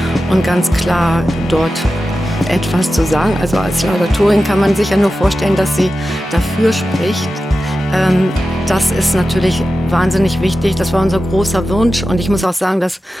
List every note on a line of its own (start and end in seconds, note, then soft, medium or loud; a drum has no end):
0.00 0.48 E1 medium
0.00 0.15 E2 medium
0.00 0.15 B2 medium
0.00 1.55 E3 medium
0.00 0.17 E3 medium
0.00 1.55 G#3 medium
0.00 0.17 G#3 medium
0.00 1.56 B3 loud
0.00 0.17 B3 medium
0.00 1.55 E4 medium
0.00 0.17 G#4 medium
0.15 1.29 E2 medium
0.15 0.73 B2 medium
0.15 0.44 E3 medium
0.15 0.44 G#3 medium
0.15 0.45 B3 loud
0.15 0.46 G#4 medium
0.15 snare loud
0.15 open hi-hat medium
0.44 0.59 E3 medium
0.44 0.58 G#3 medium
0.44 0.58 B3 medium
0.44 0.58 G#4 medium
0.44 open hi-hat soft
0.59 muted overdriven electric guitar stroke soft
0.72 1.61 E1 medium
0.72 0.99 E3 medium
0.72 1.00 G#3 medium
0.72 1.01 B3 medium
0.72 1.01 G#4 medium
0.72 kick medium
0.72 open hi-hat medium
1.00 1.15 E3 medium
1.00 1.15 G#3 medium
1.00 1.14 B3 medium
1.00 1.14 G#4 medium
1.00 open hi-hat soft
1.15 muted overdriven electric guitar stroke soft
1.28 1.84 E2 medium
1.28 1.84 B2 medium
1.28 1.56 E3 medium
1.28 1.57 G#3 medium
1.28 1.58 B3 medium
1.28 1.58 G#4 medium
1.28 snare loud
1.28 open hi-hat medium
1.57 1.73 E3 medium
1.57 1.72 G#3 medium
1.57 1.71 B3 medium
1.57 1.83 E4 medium
1.57 1.70 G#4 medium
1.57 open hi-hat soft
1.72 1.85 E3 medium
1.72 1.85 G#3 medium
1.72 1.85 B3 medium
1.72 1.86 G#4 medium
1.85 2.74 G#1 medium
1.85 2.40 E2 medium
1.85 2.41 B2 medium
1.85 2.29 E3 medium
1.85 2.29 G#3 medium
1.85 2.28 B3 medium
1.85 3.81 E4 medium
1.85 2.27 G#4 loud
1.85 kick medium
1.85 open hi-hat medium
2.13 open hi-hat soft
2.28 2.41 E3 soft
2.28 2.41 G#3 medium
2.28 2.41 B3 medium
2.28 2.42 G#4 medium
2.41 2.98 E2 medium
2.41 2.98 B2 medium
2.41 2.69 E3 medium
2.41 2.70 G#3 loud
2.41 2.71 B3 loud
2.41 2.71 G#4 medium
2.41 snare loud
2.41 open hi-hat medium
2.69 2.84 E3 medium
2.69 2.84 G#3 medium
2.69 2.84 B3 medium
2.69 2.84 G#4 medium
2.69 open hi-hat soft
2.85 muted overdriven electric guitar stroke soft
2.97 3.87 E1 medium
2.97 3.25 E3 medium
2.97 3.27 G#3 medium
2.97 3.27 B3 medium
2.97 3.28 G#4 medium
2.97 kick medium
2.97 open hi-hat medium
3.25 3.40 E3 medium
3.25 3.41 G#3 medium
3.25 3.40 B3 medium
3.25 open hi-hat soft
3.29 3.40 G#4 medium
3.41 muted overdriven electric guitar stroke soft
3.53 4.09 E2 medium
3.53 4.10 B2 medium
3.53 3.83 E3 medium
3.53 3.83 G#3 medium
3.53 3.84 B3 medium
3.53 3.85 G#4 loud
3.53 snare loud
3.53 open hi-hat medium
3.82 3.99 E3 medium
3.82 3.99 G#3 medium
3.82 3.98 B3 medium
3.82 4.09 E4 medium
3.82 open hi-hat medium
3.86 3.97 G#4 medium
3.98 4.11 E3 medium
3.98 4.11 G#3 medium
3.98 4.10 B3 medium
3.98 4.10 G#4 medium
4.10 5.00 D2 medium
4.10 4.69 D3 medium
4.10 4.56 A3 medium
4.10 kick loud
4.10 open hi-hat medium
4.14 4.55 D4 medium
4.14 4.54 F#4 medium
4.39 open hi-hat medium
4.55 4.69 A3 medium
4.55 4.70 D4 medium
4.55 4.71 F#4 medium
4.67 4.96 D3 medium
4.67 4.97 A3 medium
4.67 4.98 D4 medium
4.67 snare loud
4.67 open hi-hat medium
4.71 4.98 F#4 loud
4.95 5.24 D3 medium
4.95 5.11 A3 medium
4.95 5.11 D4 medium
4.95 5.10 F#4 medium
4.95 open hi-hat medium
5.11 muted overdriven electric guitar stroke soft
5.23 6.14 D2 medium
5.23 5.52 D3 medium
5.23 5.53 A3 medium
5.23 5.54 D4 medium
5.23 5.54 F#4 medium
5.23 kick medium
5.23 open hi-hat medium
5.51 5.79 D3 medium
5.51 5.67 A3 medium
5.51 5.66 D4 medium
5.51 5.66 F#4 medium
5.51 open hi-hat soft
5.67 muted overdriven electric guitar stroke soft
5.79 6.07 D3 medium
5.79 6.08 A3 medium
5.79 6.08 D4 medium
5.79 6.09 F#4 loud
5.79 snare loud
5.79 open hi-hat medium
6.09 6.35 D3 medium
6.09 6.24 A3 medium
6.09 6.24 D4 medium
6.09 6.22 F#4 medium
6.09 open hi-hat soft
6.24 6.37 A3 medium
6.24 6.37 D4 medium
6.24 6.38 F#4 medium
6.37 7.27 F#2 medium
6.37 6.93 D3 medium
6.37 6.81 A3 medium
6.37 6.80 D4 medium
6.37 6.79 F#4 medium
6.37 kick loud
6.37 open hi-hat medium
6.66 open hi-hat soft
6.80 6.93 A3 medium
6.80 6.94 D4 medium
6.80 6.95 F#4 medium
6.94 7.20 D3 medium
6.94 7.21 A3 medium
6.94 7.22 D4 medium
6.94 7.22 F#4 loud
6.94 snare loud
6.94 open hi-hat medium
7.22 7.49 D3 medium
7.22 7.37 A3 medium
7.22 7.36 D4 medium
7.22 7.36 F#4 medium
7.22 open hi-hat soft
7.37 muted overdriven electric guitar stroke soft
7.51 8.18 D2 medium
7.51 7.77 D3 medium
7.51 7.78 A3 medium
7.51 7.79 D4 medium
7.51 7.79 F#4 medium
7.51 kick loud
7.51 open hi-hat medium
7.78 8.06 D3 medium
7.78 7.93 A3 medium
7.78 7.93 D4 medium
7.78 7.93 F#4 medium
7.78 open hi-hat soft
7.94 muted overdriven electric guitar stroke soft
8.07 8.36 D3 medium
8.07 8.37 A3 medium
8.07 8.37 D4 medium
8.07 8.37 F#4 medium
8.07 snare medium
8.35 12.38 E1 medium
8.35 12.41 E2 medium
8.35 12.42 B2 medium
8.35 12.42 E3 medium
8.35 12.43 G#3 medium
8.35 12.43 B3 medium
8.35 kick medium
8.35 ride medium
8.39 12.44 E4 loud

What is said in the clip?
und ganz klar dort etwas zu sagen. Also als Laudatorin kann man sich ja nur vorstellen, dass sie dafür spricht. Ähm, das ist natürlich wahnsinnig wichtig. Das war unser großer Wunsch. Und ich muss auch sagen, dass